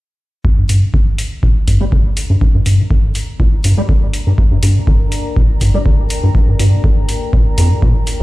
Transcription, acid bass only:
0.45 0.49 G2 medium
0.58 0.64 G2 medium
0.69 0.84 G2 medium
0.82 0.86 A2 medium
0.94 0.98 D3 medium
1.43 1.47 A#2 medium
1.68 1.78 G2 medium
1.81 1.84 G3 medium
1.92 1.97 D3 medium
2.30 2.36 G2 medium
2.41 2.46 G2 medium
2.54 2.61 G2 medium
2.66 2.81 G2 medium
2.79 2.83 A2 medium
2.90 2.95 D3 medium
3.40 3.44 A#2 medium
3.64 3.75 G2 medium
3.78 3.81 G3 loud
3.89 3.93 D3 medium
4.27 4.33 G2 medium
4.38 4.42 G2 medium
4.51 4.58 G2 medium
4.63 4.77 G2 medium
4.76 4.80 A2 medium
4.87 4.92 D3 medium
5.36 5.41 A#2 medium
5.61 5.72 G2 medium
5.74 5.78 G3 medium
5.86 5.90 D3 medium
6.23 6.30 G2 medium
6.35 6.39 G2 medium
6.48 6.54 G2 medium
6.60 6.74 G2 medium
6.73 6.76 A2 medium
6.84 6.88 D3 medium
7.33 7.38 A#2 medium
7.58 7.72 F2 medium
7.71 7.75 G2 medium
7.82 7.93 A#2 medium

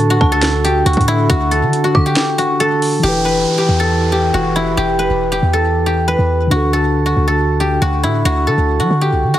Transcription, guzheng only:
0.00 0.21 E4 loud
0.00 0.32 A4 medium
0.00 1.17 B4 medium
0.10 0.70 F#4 medium
0.32 1.51 A4 medium
0.64 0.92 G4 medium
0.86 1.29 F#4 medium
1.08 3.69 E4 loud
1.30 1.84 F#4 loud
1.51 2.60 A4 medium
1.84 2.12 F#4 medium
2.06 2.44 G4 medium
2.38 3.09 F#4 medium
2.60 3.79 A4 medium
3.03 3.57 G4 loud
3.25 4.99 B4 medium
3.58 4.12 G4 medium
3.80 5.53 A4 medium
4.12 4.40 G4 medium
4.34 4.83 F#4 medium
4.56 7.17 E4 medium
4.77 5.31 G4 loud
4.99 6.07 B4 medium
5.32 5.86 G4 medium
5.53 6.73 A4 medium
5.86 6.57 G4 medium
6.08 8.13 B4 medium
6.51 7.05 F#4 loud
6.73 7.27 A4 medium
7.06 7.66 F#4 medium
7.28 8.47 A4 medium
7.60 7.88 G4 medium
7.82 8.25 F#4 medium
8.03 9.38 E4 medium
8.25 8.79 F#4 loud
8.47 9.38 A4 medium
8.80 9.07 F#4 medium
9.01 9.38 G4 medium
9.34 9.38 F#4 medium

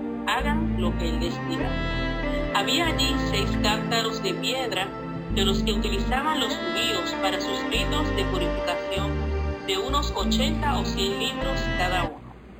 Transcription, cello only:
0.39 0.87 A3 loud
0.85 1.33 A#3 loud
1.31 1.63 C4 loud
1.62 2.25 E4 loud
2.23 2.55 D4 loud
2.54 2.84 C4 loud
2.84 3.47 C4 loud
3.45 4.07 A3 medium
5.29 5.77 A3 loud
5.75 6.23 A#3 loud
6.21 6.53 C4 loud
6.52 7.14 E4 loud
7.13 7.43 D4 loud
7.44 7.72 C4 loud
7.74 8.37 C4 loud
8.35 8.96 D4 medium
10.19 10.62 A3 loud
10.65 11.12 A#3 loud
11.11 11.43 C4 loud
11.41 12.04 E4 loud
12.03 12.09 D4 loud

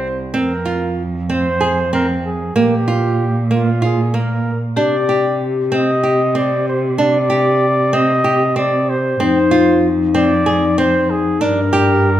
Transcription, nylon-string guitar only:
0.34 0.52 C4 medium
0.65 1.02 F4 medium
1.30 1.47 C4 medium
1.61 1.79 G#4 medium
1.93 2.29 C4 medium
2.56 2.74 A#3 medium
2.88 3.24 F4 medium
3.51 3.69 A#3 medium
3.82 4.00 F4 medium
4.14 4.50 A#3 medium
4.77 4.95 D4 medium
5.09 5.45 G4 medium
5.72 5.90 C4 medium
6.03 6.21 G4 medium
6.35 6.71 C4 medium
6.98 7.16 D4 medium
7.30 7.66 G4 medium
7.93 8.11 C4 medium
8.24 8.42 G4 medium
8.56 8.92 C4 medium
9.20 9.38 C4 medium
9.51 9.87 F4 medium
10.15 10.32 C4 medium
10.46 10.64 G#4 medium
10.78 11.14 C4 medium
11.41 11.59 D4 medium
11.73 12.09 G4 medium

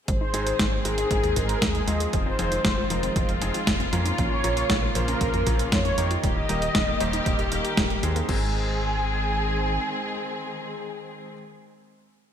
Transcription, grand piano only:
0.34 0.52 G#2 medium
0.34 0.52 G#3 medium
0.34 0.52 C4 medium
0.34 0.52 D#4 medium
0.34 0.52 G#4 medium
0.85 1.33 G#2 medium
0.85 1.33 G#3 medium
0.85 1.33 C4 medium
0.85 1.33 D#4 medium
0.85 1.33 A#4 medium
1.36 1.54 G#2 medium
1.36 1.54 G#3 medium
1.36 1.55 C4 medium
1.36 1.55 D#4 medium
1.36 1.55 G#4 medium
1.88 2.36 F3 medium
1.88 2.36 C4 medium
1.88 2.36 D#4 medium
1.88 2.36 F4 medium
1.88 2.36 G#4 medium
2.39 2.57 F3 medium
2.39 2.57 C4 medium
2.39 2.57 D#4 medium
2.39 2.57 F4 medium
2.39 2.57 G#4 medium
2.90 3.38 F3 medium
2.90 3.38 C4 medium
2.90 3.38 D#4 medium
2.90 3.38 F4 medium
2.90 3.38 A#4 medium
3.41 3.60 F3 medium
3.41 3.60 C4 medium
3.41 3.60 D#4 medium
3.41 3.60 F4 medium
3.41 3.60 G#4 medium
3.93 4.41 A#2 medium
3.93 4.41 A#3 medium
3.93 4.41 C#4 medium
3.93 4.41 F4 medium
3.93 4.41 A#4 medium
4.44 4.62 A#2 medium
4.44 4.62 A#3 medium
4.44 4.62 C#4 medium
4.44 4.62 F4 medium
4.44 4.62 A#4 medium
4.95 5.44 A#2 medium
4.95 5.44 A#3 medium
4.95 5.44 C#4 medium
4.95 5.44 F4 medium
4.95 5.44 C5 medium
5.46 5.65 A#2 medium
5.46 5.65 A#3 medium
5.46 5.65 C#4 medium
5.46 5.65 F4 medium
5.46 5.65 A#4 medium
5.98 6.46 D#3 medium
5.98 6.46 A#3 medium
5.98 6.46 D#4 medium
5.98 6.46 G4 medium
5.98 6.46 A#4 medium
6.49 6.67 D#3 medium
6.49 6.67 A#3 medium
6.49 6.67 D#4 medium
6.49 6.67 G4 medium
6.49 6.67 A#4 loud
7.00 7.49 D#3 medium
7.00 7.49 A#3 medium
7.00 7.49 D#4 medium
7.00 7.49 G4 medium
7.00 7.49 C5 medium
7.52 8.00 D#3 medium
7.52 8.00 A#3 medium
7.52 8.00 D#4 medium
7.52 8.00 G4 medium
7.52 8.00 A#4 medium
8.03 8.51 G#2 medium
8.03 8.27 G#3 medium
8.03 8.27 C4 medium
8.03 8.27 D#4 medium
8.03 8.27 G#4 medium
8.29 11.32 G#3 medium
8.29 11.32 C4 medium
8.29 11.32 D#4 medium
8.29 11.32 G#4 medium

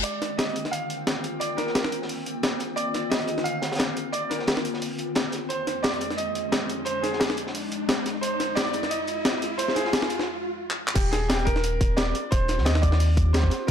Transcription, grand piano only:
0.03 0.39 D5 loud
0.37 0.73 D#5 medium
0.71 1.42 F5 loud
1.40 1.58 D5 loud
1.57 1.89 A#4 medium
2.76 3.08 D5 loud
3.10 3.46 D#5 loud
3.44 4.09 F5 loud
4.12 4.31 D5 loud
4.29 4.62 A#4 medium
5.49 5.81 C5 loud
5.83 6.15 D5 loud
6.17 6.88 D#5 loud
6.85 7.03 C5 loud
7.02 7.34 G#4 medium
8.21 8.57 C5 loud
8.55 8.91 D5 loud
8.89 9.61 D#5 loud
9.58 9.76 C5 loud
9.75 10.07 G#4 loud
10.94 11.12 G4 loud
11.11 11.30 G#4 medium
11.28 11.45 G4 medium
11.45 11.99 A#4 loud
11.97 12.32 D5 loud
12.31 12.67 C5 loud
12.65 12.83 D#5 loud
12.82 13.35 D5 loud
13.33 13.69 C5 loud
13.67 13.70 A#4 loud

